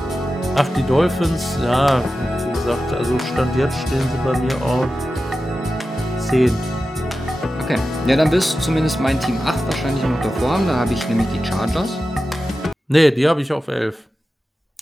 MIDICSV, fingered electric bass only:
0, 0, Header, 1, 2, 480
1, 0, Start_track
1, 0, Tempo, 652174
1, 1874, Time_signature, 4, 2, 24, 8
1, 9367, End_track
2, 0, Start_track
2, 0, Title_t, "Fingered electric bass"
2, 0, Program_c, 0, 33
2, 0, Note_on_c, 0, 30, 94
2, 237, Note_off_c, 0, 30, 0
2, 315, Note_on_c, 0, 30, 84
2, 386, Note_off_c, 0, 30, 0
2, 554, Note_on_c, 0, 30, 90
2, 837, Note_off_c, 0, 30, 0
2, 913, Note_on_c, 0, 30, 82
2, 1197, Note_off_c, 0, 30, 0
2, 1272, Note_on_c, 0, 28, 79
2, 1556, Note_off_c, 0, 28, 0
2, 1629, Note_on_c, 0, 30, 84
2, 1776, Note_off_c, 0, 30, 0
2, 1874, Note_on_c, 0, 28, 85
2, 2157, Note_off_c, 0, 28, 0
2, 2234, Note_on_c, 0, 28, 78
2, 2306, Note_off_c, 0, 28, 0
2, 2473, Note_on_c, 0, 28, 94
2, 2757, Note_off_c, 0, 28, 0
2, 2835, Note_on_c, 0, 28, 81
2, 3118, Note_off_c, 0, 28, 0
2, 3197, Note_on_c, 0, 35, 81
2, 3479, Note_off_c, 0, 35, 0
2, 3557, Note_on_c, 0, 28, 88
2, 3700, Note_off_c, 0, 28, 0
2, 3795, Note_on_c, 0, 33, 95
2, 4078, Note_off_c, 0, 33, 0
2, 4157, Note_on_c, 0, 33, 86
2, 4227, Note_off_c, 0, 33, 0
2, 4395, Note_on_c, 0, 33, 86
2, 4678, Note_off_c, 0, 33, 0
2, 4754, Note_on_c, 0, 33, 79
2, 5037, Note_off_c, 0, 33, 0
2, 5117, Note_on_c, 0, 28, 78
2, 5399, Note_off_c, 0, 28, 0
2, 5475, Note_on_c, 0, 35, 87
2, 5619, Note_off_c, 0, 35, 0
2, 5716, Note_on_c, 0, 35, 89
2, 5998, Note_off_c, 0, 35, 0
2, 6073, Note_on_c, 0, 35, 76
2, 6146, Note_off_c, 0, 35, 0
2, 6312, Note_on_c, 0, 35, 91
2, 6596, Note_off_c, 0, 35, 0
2, 6675, Note_on_c, 0, 35, 81
2, 6958, Note_off_c, 0, 35, 0
2, 7028, Note_on_c, 0, 33, 82
2, 7314, Note_off_c, 0, 33, 0
2, 7392, Note_on_c, 0, 35, 88
2, 7537, Note_off_c, 0, 35, 0
2, 7633, Note_on_c, 0, 30, 90
2, 7917, Note_off_c, 0, 30, 0
2, 7989, Note_on_c, 0, 30, 76
2, 8063, Note_off_c, 0, 30, 0
2, 8230, Note_on_c, 0, 30, 89
2, 8515, Note_off_c, 0, 30, 0
2, 8595, Note_on_c, 0, 30, 74
2, 8666, Note_off_c, 0, 30, 0
2, 8948, Note_on_c, 0, 37, 91
2, 9234, Note_off_c, 0, 37, 0
2, 9309, Note_on_c, 0, 30, 82
2, 9367, Note_off_c, 0, 30, 0
2, 9367, End_track
0, 0, End_of_file